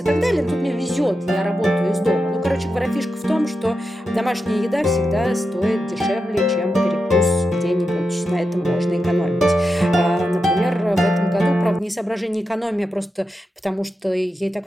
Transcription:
\new Staff \with { instrumentName = "Nylon-string guitar" } { \time 3/4 \key f \major \tempo 4 = 77 << { <f' a'>4. <d'' f''>8 <a' d''>8 <a' c''>8 | <g' bes'>2~ <g' bes'>8 r8 | <g' c''>4. <e'' g''>8 <c'' e''>8 <bes' d''>8 | <a' c''>2~ <a' c''>8 r8 |
\key d \minor \tuplet 3/2 { <a' d''>4 <d'' f''>8~ <d'' f''>8 <e'' g''>4 } <d'' f''>4 | } \\ { f,8 <f c'>8 <f c'>8 <f c'>8 <f c'>8 <f c'>8 | f,8 <g bes>8 <g bes>8 <g bes>8 <g bes>8 <g bes>8 | e,8 <g bes>8 <g bes>8 <g bes>8 <g bes>8 <g bes>8 | f,8 <f a>8 <f a>8 <f a>8 <f a>8 <f a>8 |
f,8 <f a>8 <f a>8 <f a>8 <f a>8 <f a>8 | } >> }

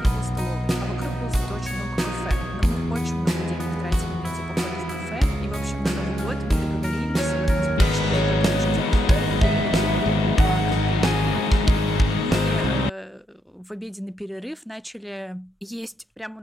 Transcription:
<<
  \new Staff \with { instrumentName = "Electric slide guitar" } { \time 4/4 \key gis \minor \tempo 4 = 93 r1 | r1 | r2. cis''4 | b'8 cis''4 r8 dis''8 e''4. |
fis''4 gis''2 bis'4 | }
  \new Staff \with { instrumentName = "Clean electric guitar" } { \time 4/4 \key gis \minor b8 dis'8 b8 dis'8 fis'8 cis''8 dis'8 cis''8 | e,8 b8 gis8 b8 fis'8 e'8 b8 e'8 | cis8 cis'8 gis8 cis'8 dis8 ais'8 cis'8 ais'8 | r1 |
r1 | }
  \new Staff \with { instrumentName = "Distorted electric guitar" } { \clef bass \time 4/4 \key gis \minor r1 | r1 | r1 | <gis, dis gis b dis'>8 <gis, dis gis b dis'>8 <gis, dis gis b dis'>8 <gis, dis gis b dis'>8 <gis, dis gis b dis'>8 <gis, dis gis b dis'>8 <gis, dis gis b dis'>8 <gis, dis gis b dis'>8 |
<gis, dis gis bis dis'>8 <gis, dis gis bis dis'>8 <gis, dis gis bis dis'>8 <gis, dis gis bis dis'>8 <gis, dis gis bis dis'>8 <gis, dis gis bis dis'>8 <gis, dis gis bis dis'>8 <gis, dis gis bis dis'>8 | }
  \new Staff \with { instrumentName = "Fingered electric bass" } { \clef bass \time 4/4 \key gis \minor b,,1 | e,1 | cis,2 dis,2 | gis,,2 gis,,4 gis,,8 gis,,8 |
gis,,2 gis,,4 gis,,8 bis,,8 | }
  \new DrumStaff \with { instrumentName = "Drums" } \drummode { \time 4/4 <hh bd>8 hh8 <hh sn>8 hh8 <hh bd>8 hh8 <hh sn>8 <hh bd>8 | <hh bd>8 hh8 <hh sn>8 hh8 <hh bd>8 hh8 <hh sn>8 hh8 | <hh bd>8 hh8 <hh sn>8 hh8 <hh bd>8 hh8 <hh sn>8 <hh bd>8 | <cymc bd>8 sn8 <hho sn>8. <bd sn>16 <hho bd>8 bd8 <hho sn>4 |
<hho bd>8 sn8 <hho sn>8. <bd sn>16 <hho bd>8 bd8 <hho sn>4 | }
>>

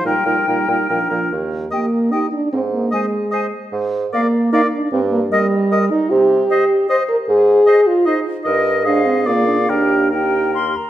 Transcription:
<<
  \new Staff \with { instrumentName = "Flute" } { \time 3/4 \key ees \major \tempo 4 = 150 g''2~ g''8 r8 | r4 g''4 g''4 | r4 aes''4 aes''4 | r4 f''4 f''4 |
r4 ees''4 ees''4 | r4 ees''4 ees''4 | r4 ees''4 ees''4 | ees''4 f''4 f''4 |
g''4 g''4 c'''8 bes''8 | }
  \new Staff \with { instrumentName = "Oboe" } { \time 3/4 \key ees \major bes'8 bes'8 bes'8 bes'8 bes'8 bes'8 | r4 ees''4 ees''4 | r4 ees''4 ees''4 | r4 d''4 d''4 |
r4 ees''4 ees''4 | r4 ees''4 ees''4 | r4 ees''4 ees''4 | ees''4 ees''4 d''4 |
bes'4 bes'4. r8 | }
  \new Staff \with { instrumentName = "Clarinet" } { \time 3/4 \key ees \major ees'8 ees'8 ees'8 ees'8 d'8 d'8 | r4 g'4 g'4 | r4 c''4 c''4 | r4 bes'4 bes'4 |
r4 bes'4 bes'4 | r4 c''4 c''4 | r4 c''4 c''4 | bes'4 aes'4 aes'4 |
g'4 g'4. r8 | }
  \new Staff \with { instrumentName = "French horn" } { \time 3/4 \key ees \major g8 g8 g8 g8 f8 f8 | r4 bes4 ees'8 d'8 | c'8 bes8 aes4. r8 | r4 bes4 ees'8 d'8 |
c'8 bes8 g4. ees'8 | g'2 c''8 bes'8 | aes'4. f'8 ees'8 r8 | r4 d'8 c'8 bes8 d'8 |
d'4 ees'4 r4 | }
  \new Staff \with { instrumentName = "Bassoon" } { \clef bass \time 3/4 \key ees \major bes,8 bes,8 bes,8 bes,8 bes,8 bes,8 | ees,4 r2 | aes,4 r2 | aes,4 r2 |
g,4 r2 | c4 r2 | aes,4 r2 | g,4 aes,4 bes,4 |
ees,2~ ees,8 r8 | }
>>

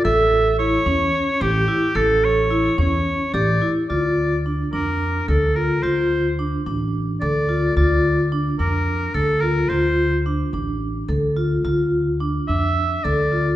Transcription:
<<
  \new Staff \with { instrumentName = "Oboe" } { \time 7/8 \key d \minor \tempo 4 = 108 e''4 cis''4. g'4 | a'8 cis''4 cis''4 d''4 | d''4 r8 bes'4 a'8 bes'8 | c''4 r4. d''4 |
d''4 r8 bes'4 a'8 bes'8 | c''4 r2 r8 | r4. e''4 d''4 | }
  \new Staff \with { instrumentName = "Vibraphone" } { \time 7/8 \key d \minor a'4 e'8 cis'4 g'8 e'8 | a'4 e'8 cis'4 g'8 e'8 | f'4 d'8 d'4 a'8 f'8 | f'4 d'8 d'4 a'8 f'8 |
f'4 d'8 d'4 a'8 f'8 | f'4 d'8 d'4 a'8 f'8 | f'4 d'8 d'4 a'8 f'8 | }
  \new Staff \with { instrumentName = "Upright bass" } { \clef bass \time 7/8 \key d \minor a,,4. e,8 r8 a,,8 r8 | a,,4. e,8 r8 a,,8 r8 | d,4. f,4 d,4 | d,4. a,,4 d,4 |
d,4. f,4 d,4 | d,4. a,,4 d,4 | d,4. f,4 d,4 | }
>>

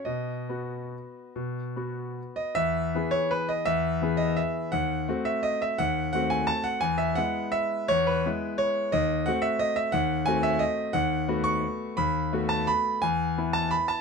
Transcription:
<<
  \new Staff \with { instrumentName = "Grand piano" } { \time 3/4 \key e \major \tempo 4 = 171 dis''2.~ | dis''2 r8 dis''8 | e''4. cis''8 b'8 dis''8 | e''4. dis''8 e''4 |
fis''4. e''8 dis''8 e''8 | fis''4 fis''8 gis''8 a''8 fis''8 | gis''8 e''8 fis''4 e''4 | cis''8 b'4. cis''4 |
dis''4 fis''8 e''8 dis''8 e''8 | fis''4 gis''8 e''8 dis''4 | fis''4. cis'''4. | b''4. a''8 b''4 |
gis''4. a''8 b''8 a''8 | }
  \new Staff \with { instrumentName = "Grand piano" } { \time 3/4 \key e \major b,4 <b fis'>2 | b,4 <b fis'>2 | e,4 <e b gis'>2 | e,4 <e b gis'>2 |
dis,4 <a bis fis'>2 | dis,4 <a bis fis'>2 | e,4 <gis b e'>2 | e,4 <gis b e'>2 |
dis,4 <a bis fis'>2 | dis,4 <a bis fis'>2 | dis,4 <a b fis'>2 | dis,4 <a b fis'>2 |
e,4 <b e'>2 | }
>>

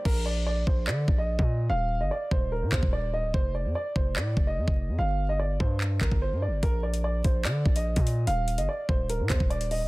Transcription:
<<
  \new Staff \with { instrumentName = "Upright piano" } { \time 4/4 \key bes \major \tempo 4 = 146 bes'8 d''8 d''8 c''8 d''8. ees''4~ ees''16 | f''8. ees''16 d''8 c''8 bes'8 c''8 d''8 ees''8 | c''8 d''8 d''8 c''8 d''8. ees''4~ ees''16 | f''8. ees''16 d''8 c''8 r8 bes'8 c''8 d''8 |
bes'8 d''8 d''8 c''8 d''8. ees''4~ ees''16 | f''8. ees''16 d''8 c''8 bes'8 c''8 d''8 ees''8 | }
  \new Staff \with { instrumentName = "808-style bass" } { \clef bass \time 4/4 \key bes \major bes,,4. bes,,8 d8 bes,,8. bes,8. | ees,,8. g,,16 r8 ees,,8. bes,16 ees,16 ees,,4 d,,16 | f,,8. f,16 r8 f,,8 a,8 f,,8 f,16 f,,8 f,16 | g,,4. g,4 g,,16 g,,8 g,16. g,,16. |
bes,,4. bes,,8 d8 bes,,8. bes,8. | ees,,8. g,,16 r8 ees,,8. bes,16 ees,16 ees,,4 d,,16 | }
  \new DrumStaff \with { instrumentName = "Drums" } \drummode { \time 4/4 <cymc bd>4 r8 bd8 hc8 bd8 r16 bd8. | r4 r8 bd8 r8 <hc bd>16 bd16 r4 | bd4 r8 bd8 hc8 bd8 r16 bd8. | r4 r8 bd8 hc8 <hc bd>16 bd16 r4 |
<hh bd>8. hh16 r8 <hh bd>8 <hc hh>8 bd16 hh16 r16 <hh bd>16 hh8 | hh8 hh16 hh16 r8 bd8 hh8 <hc hh bd>16 bd16 hh16 hh16 hho8 | }
>>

